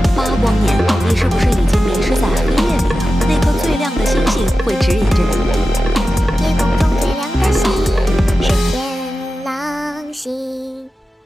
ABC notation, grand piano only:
X:1
M:4/4
L:1/8
Q:"Swing 16ths" 1/4=142
K:Fm
V:1 name="Grand piano"
[Ff]3 [Gg]3 [Gg] z | [A,A]4 [B,B]3 [B,B]- | [B,B]3 [Cc]3 [Cc] z | [A,A]4 [B,B]3 [B,B]- |
[B,B]3 [A,A]3 [G,G] z | A z6 z |]